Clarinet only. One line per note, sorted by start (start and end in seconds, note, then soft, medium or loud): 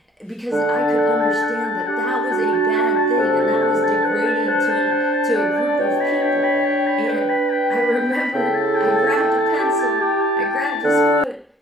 0.51 1.83 A4 medium
1.88 2.32 G4 soft
2.31 3.19 F#4 medium
3.18 4.06 A4 medium
4.04 4.48 B4 medium
4.47 5.35 C5 medium
5.35 5.80 D5 medium
5.78 7.09 C#5 medium
7.08 8.07 B4 medium
8.35 9.56 A4 medium
9.60 10.00 G4 medium
10.00 10.42 G4 medium
10.84 11.24 A4 medium